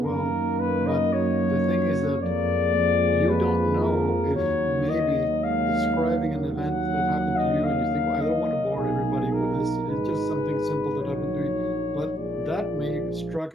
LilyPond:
<<
  \new Staff \with { instrumentName = "Flugelhorn" } { \time 4/4 \key ees \minor \tempo 4 = 54 bes'8 ces''16 ees''16 des''4 d''4 ces''8 bes'8 | des''8 ees''8 f''8. r16 ges''8. ees''16 f''8 ees''8 | aes'8 bes'8 ces''4 des''4 d''8. r16 | }
  \new Staff \with { instrumentName = "French horn section" } { \time 4/4 \key ees \minor bes2 bes2 | bes2 bes2 | ees'4 ees'4 ees'4 f'4 | }
  \new Staff \with { instrumentName = "Trombone" } { \clef bass \time 4/4 \key ees \minor bes4 ges4 bes8 f4. | ges8. r16 aes8 bes8 ges4 bes4~ | bes4 aes4 ges8. r16 bes8 f8 | }
  \new Staff \with { instrumentName = "Euphonium" } { \clef bass \time 4/4 \key ees \minor ees4.~ ees16 r16 aes2 | ges2 ges2 | aes4 aes4 ges4 aes4 | }
  \new Staff \with { instrumentName = "Tuba" } { \clef bass \time 4/4 \key ees \minor ges,2 f,2 | ees,1 | ces,4 aes,,4 bes,,4 bes,,4 | }
>>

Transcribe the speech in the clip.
well, but the thing is that you don't know if maybe describing an event that happened to you and you think well, i don't want to bore everybody with this it's just something simple that happened to me. But that may strike